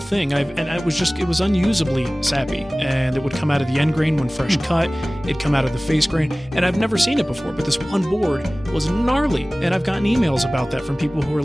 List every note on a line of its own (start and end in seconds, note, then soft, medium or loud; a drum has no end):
0.00 0.93 G1 medium
0.00 0.13 A#4 medium
0.13 0.56 F4 medium
0.13 high bongo soft
0.13 high conga medium
0.13 maracas soft
0.35 0.76 D3 medium
0.35 0.77 F3 medium
0.35 0.77 A#3 medium
0.35 0.78 D4 medium
0.35 0.78 G4 medium
0.35 0.58 D5 loud
0.35 high bongo medium
0.35 high conga soft
0.35 high timbale medium
0.35 claves medium
0.35 maracas medium
0.57 0.98 D4 medium
0.57 0.79 D#5 loud
0.57 high bongo soft
0.57 high conga soft
0.57 maracas soft
0.77 0.98 D3 medium
0.77 0.99 F3 medium
0.77 0.99 A#3 medium
0.77 0.98 D4 medium
0.77 0.97 G4 medium
0.77 0.98 F5 loud
0.77 high bongo medium
0.77 high conga loud
0.77 high timbale medium
0.77 low timbale medium
0.77 maracas medium
0.98 1.59 D2 loud
0.98 1.20 A#3 soft
0.98 1.20 D4 soft
0.98 1.19 G4 medium
0.98 1.20 A4 medium
0.98 1.60 F#5 loud
0.98 high conga medium
0.98 low conga medium
0.98 high timbale loud
0.98 claves medium
0.98 maracas soft
1.20 1.41 F#4 medium
1.20 muted steel-string acoustic guitar stroke medium
1.20 high bongo medium
1.20 high conga soft
1.20 maracas medium
1.42 1.62 A3 medium
1.42 1.62 C4 medium
1.42 1.83 D4 medium
1.42 1.62 F#4 medium
1.42 high bongo soft
1.42 high conga soft
1.42 maracas soft
1.62 2.63 G1 medium
1.62 1.83 D3 medium
1.62 1.83 A3 medium
1.62 1.84 C4 medium
1.62 1.82 F#4 medium
1.62 1.71 D5 loud
1.62 high bongo medium
1.62 low bongo medium
1.62 high conga medium
1.62 high timbale medium
1.62 low timbale medium
1.62 claves medium
1.62 maracas medium
1.84 2.05 A3 soft
1.84 2.05 C4 medium
1.84 2.04 F#4 medium
1.84 2.06 G4 medium
1.84 2.29 C5 loud
1.84 high bongo soft
1.84 high conga medium
1.84 maracas soft
2.05 2.46 D3 medium
2.05 2.46 G3 medium
2.05 2.47 A#3 medium
2.05 2.47 D4 medium
2.05 2.48 A4 medium
2.05 high bongo medium
2.05 high conga soft
2.05 high timbale medium
2.05 maracas medium
2.26 2.34 D5 medium
2.26 high bongo soft
2.26 high conga soft
2.26 high timbale loud
2.26 claves medium
2.26 maracas soft
2.47 2.68 D3 medium
2.47 2.68 G3 medium
2.47 2.69 A#3 medium
2.47 2.69 D4 medium
2.47 2.69 G4 medium
2.47 2.68 A4 medium
2.47 2.69 D5 loud
2.47 high bongo medium
2.47 high conga loud
2.47 low timbale medium
2.47 maracas medium
2.69 3.09 C2 loud
2.69 2.90 A#3 soft
2.69 2.90 D4 soft
2.69 2.90 A4 soft
2.69 3.11 D#5 medium
2.69 3.52 D#5 loud
2.69 high conga soft
2.69 maracas soft
2.90 muted steel-string acoustic guitar stroke medium
2.90 high bongo medium
2.90 high conga soft
2.90 high timbale medium
2.90 claves medium
2.90 maracas medium
3.11 3.32 A1 medium
3.11 3.32 D#3 medium
3.11 3.32 A#3 medium
3.11 3.33 C4 medium
3.11 3.32 G4 medium
3.11 3.33 G4 medium
3.11 high conga soft
3.11 maracas soft
3.33 4.33 G1 medium
3.33 3.53 D#3 medium
3.33 3.54 A#3 medium
3.33 3.54 C4 medium
3.33 3.53 G4 medium
3.33 3.54 A#4 medium
3.33 high bongo medium
3.33 low bongo medium
3.33 high conga medium
3.33 high timbale medium
3.33 low timbale medium
3.33 maracas medium
3.54 3.74 A#3 soft
3.54 3.75 C4 soft
3.54 3.96 F4 medium
3.54 3.75 G4 medium
3.54 high bongo soft
3.54 high conga medium
3.54 maracas soft
3.74 4.16 D3 medium
3.74 4.16 F3 medium
3.74 4.16 A#3 medium
3.74 4.17 D4 medium
3.74 4.18 G4 medium
3.74 4.42 A#4 loud
3.74 high bongo medium
3.74 high conga soft
3.74 high timbale medium
3.74 claves medium
3.74 maracas medium
3.97 4.38 D4 medium
3.97 high bongo soft
3.97 high conga soft
3.97 maracas soft
4.17 4.38 D3 medium
4.17 4.38 F3 medium
4.17 4.38 A#3 medium
4.17 4.38 D4 medium
4.17 4.37 G4 medium
4.17 high bongo medium
4.17 high conga loud
4.17 high timbale medium
4.17 low timbale medium
4.17 maracas medium
4.38 4.99 D2 loud
4.38 4.60 A#3 soft
4.38 4.60 D4 soft
4.38 4.59 G4 medium
4.38 4.60 A4 medium
4.38 4.62 D5 medium
4.38 high conga medium
4.38 low conga medium
4.38 high timbale medium
4.38 claves medium
4.38 maracas soft
4.60 4.81 F#4 medium
4.60 4.84 C5 loud
4.60 muted steel-string acoustic guitar stroke medium
4.60 high bongo medium
4.60 high conga soft
4.60 low conga medium
4.60 maracas medium
4.81 5.03 A3 medium
4.81 5.03 C4 medium
4.81 5.23 D4 medium
4.81 5.02 F#4 medium
4.81 5.23 A4 medium
4.81 high bongo soft
4.81 high conga soft
4.81 maracas soft
5.03 6.03 G1 medium
5.03 5.24 D3 medium
5.03 5.24 C4 medium
5.03 5.24 F#4 medium
5.03 high bongo medium
5.03 low bongo medium
5.03 high conga medium
5.03 high timbale medium
5.03 low timbale medium
5.03 claves medium
5.03 maracas medium
5.24 5.46 A3 soft
5.24 5.46 C4 soft
5.24 5.45 F#4 medium
5.24 5.45 G4 medium
5.24 6.07 A#4 medium
5.24 high bongo soft
5.24 high conga medium
5.24 maracas soft
5.45 5.86 D3 medium
5.45 5.87 G3 medium
5.45 5.87 A#3 medium
5.45 5.87 D4 medium
5.45 5.88 D4 medium
5.45 high bongo medium
5.45 high conga soft
5.45 high timbale medium
5.45 maracas medium
5.67 high bongo soft
5.67 high conga soft
5.67 high timbale loud
5.67 claves medium
5.67 maracas soft
5.87 6.08 D3 medium
5.87 6.09 G3 medium
5.87 6.09 A#3 medium
5.87 6.09 D4 medium
5.87 6.09 G4 medium
5.87 6.08 A4 medium
5.87 high bongo medium
5.87 high conga loud
5.87 low timbale medium
5.87 maracas medium
6.09 6.69 C2 loud
6.09 6.30 A#3 soft
6.09 6.30 D4 soft
6.09 6.30 A4 medium
6.09 6.51 D#5 medium
6.09 high conga soft
6.09 maracas soft
6.30 muted steel-string acoustic guitar stroke medium
6.30 high bongo medium
6.30 high conga soft
6.30 high timbale medium
6.30 claves medium
6.30 maracas medium
6.52 6.73 D#3 medium
6.52 6.73 A#3 medium
6.52 6.73 C4 medium
6.52 6.73 G4 medium
6.52 high bongo loud
6.52 high conga soft
6.52 maracas soft
6.66 low bongo medium
6.73 7.74 G1 medium
6.73 6.94 D#3 medium
6.73 6.95 A#3 medium
6.73 6.95 C4 medium
6.73 6.94 G4 medium
6.73 6.95 A#4 medium
6.73 high conga medium
6.73 low timbale medium
6.73 maracas medium
6.80 low bongo loud
6.95 7.16 A#3 soft
6.95 7.16 C4 soft
6.95 7.16 F4 medium
6.95 7.15 G4 medium
6.95 low bongo medium
6.95 high conga loud
6.95 low timbale medium
6.95 maracas soft
7.16 7.58 D3 medium
7.16 7.59 F3 medium
7.16 7.59 A#3 medium
7.16 7.59 D4 medium
7.16 7.59 G4 medium
7.16 7.58 D5 loud
7.16 high conga soft
7.16 high timbale medium
7.16 claves medium
7.16 maracas medium
7.38 7.79 D4 medium
7.38 high conga soft
7.38 maracas soft
7.59 7.79 D3 medium
7.59 7.80 F3 medium
7.59 7.80 A#3 medium
7.59 7.80 D4 medium
7.59 7.80 G4 medium
7.59 7.82 A#4 loud
7.59 high conga loud
7.59 high timbale medium
7.59 low timbale medium
7.59 maracas medium
7.80 8.40 D2 medium
7.80 8.02 A#3 soft
7.80 8.02 D4 soft
7.80 8.01 G4 soft
7.80 8.01 A4 medium
7.80 8.03 A#4 medium
7.80 high conga medium
7.80 low conga medium
7.80 high timbale medium
7.80 claves medium
7.80 maracas soft
8.02 8.22 F#4 medium
8.02 8.09 C5 loud
8.02 muted steel-string acoustic guitar stroke medium
8.02 high conga soft
8.02 maracas medium
8.23 8.45 A3 medium
8.23 8.44 C4 medium
8.23 8.64 D4 medium
8.23 8.44 F#4 medium
8.23 8.64 D5 loud
8.23 high conga soft
8.23 maracas soft
8.44 9.45 G1 medium
8.44 8.65 D3 soft
8.44 8.66 A3 medium
8.44 8.66 C4 medium
8.44 8.65 F#4 medium
8.44 high conga medium
8.44 high timbale medium
8.44 low timbale medium
8.44 claves medium
8.44 maracas medium
8.65 8.88 A3 soft
8.65 8.87 C4 medium
8.65 8.87 F#4 medium
8.65 8.86 G4 medium
8.65 9.32 A#4 loud
8.65 high conga medium
8.65 maracas soft
8.87 9.29 D3 medium
8.87 9.29 G3 medium
8.87 9.29 A#3 medium
8.87 9.28 D4 medium
8.87 9.30 D4 medium
8.87 high conga soft
8.87 high timbale medium
8.87 maracas medium
9.08 high conga soft
9.08 high timbale loud
9.08 claves medium
9.08 maracas soft
9.29 9.50 D3 medium
9.29 9.51 G3 medium
9.29 9.51 A#3 medium
9.29 9.51 D4 medium
9.29 9.50 G4 medium
9.29 9.52 A4 medium
9.29 9.51 A4 medium
9.29 high conga loud
9.29 low timbale medium
9.29 maracas medium
9.51 10.11 C2 loud
9.51 9.72 A#3 soft
9.51 9.72 D4 soft
9.51 9.72 A4 medium
9.51 10.33 A#4 loud
9.51 9.92 D#5 medium
9.51 high conga soft
9.51 maracas soft
9.72 muted steel-string acoustic guitar stroke medium
9.72 high conga soft
9.72 high timbale medium
9.72 claves medium
9.72 maracas medium
9.93 10.15 D#3 medium
9.93 10.15 A#3 medium
9.93 10.15 C4 medium
9.93 10.14 G4 medium
9.93 high conga soft
9.93 maracas soft
10.14 11.15 G1 loud
10.14 10.36 D#3 soft
10.14 10.36 A#3 medium
10.14 10.36 C4 medium
10.14 10.36 G4 medium
10.14 10.35 A#4 medium
10.14 high conga medium
10.14 high timbale medium
10.14 low timbale medium
10.14 maracas medium
10.36 10.57 A#3 soft
10.36 10.58 C4 medium
10.36 10.77 F4 medium
10.36 10.58 G4 medium
10.36 10.57 G4 medium
10.36 high conga medium
10.36 maracas soft
10.58 10.99 D3 medium
10.58 11.00 F3 medium
10.58 11.00 A#3 medium
10.58 11.00 D4 medium
10.58 11.00 G4 medium
10.58 11.43 A#4 loud
10.58 high conga soft
10.58 high timbale medium
10.58 claves medium
10.58 maracas medium
10.79 11.20 D4 medium
10.79 high conga soft
10.79 maracas soft
11.00 11.21 D3 medium
11.00 11.21 F3 medium
11.00 11.21 A#3 medium
11.00 11.21 D4 medium
11.00 11.21 G4 medium
11.00 high conga loud
11.00 high timbale medium
11.00 low timbale medium
11.00 maracas medium
11.21 11.43 D2 loud
11.21 11.43 A#3 soft
11.21 11.43 D4 soft
11.21 11.42 G4 medium
11.21 11.42 A4 medium
11.21 high conga medium
11.21 low conga medium
11.21 high timbale medium
11.21 claves medium
11.21 maracas soft